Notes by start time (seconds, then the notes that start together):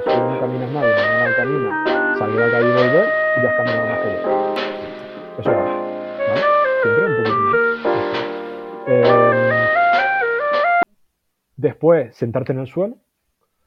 Already playing: B4
0.06 C2 A#3 C4 D#4 G4, brush sweep, snare
0.82 D5
0.97 snare, hi-hat pedal
1.03 D#5
1.26 C5
1.44 G4
1.55 C#2
1.70 D#4
1.85 G1 D#4 F4 G4, brush sweep, snare
1.94 D4
2.15 G4
2.38 A#4
2.62 D5
2.77 snare, hi-hat pedal
2.83 D#5
3.06 A#1
3.37 E1
3.65 F1, brush sweep, snare
4.24 G#3 C4 D#4
4.29 G4
4.56 snare, hi-hat pedal
4.87 C2
5.17 F2
5.45 A#1 G#3 C4 D4 F4, brush sweep
6.19 C#5
6.35 snare, hi-hat pedal
6.42 D5
6.64 C5
6.83 A#4
7.06 A4
7.25 D#2, brush sweep, snare
7.29 G4
7.53 A#4
7.84 G3 A#3 D4 F4
8.14 snare, hi-hat pedal
8.74 muted upright bass stroke
8.86 C#5
9.03 A#1 C4 D#4 G4, brush sweep, snare
9.09 D5
9.32 C5
9.51 D#5
9.76 F5
9.93 snare, hi-hat pedal
9.98 G5
10.22 A#4
10.40 D5
10.51 muted upright bass stroke, snare
10.64 F5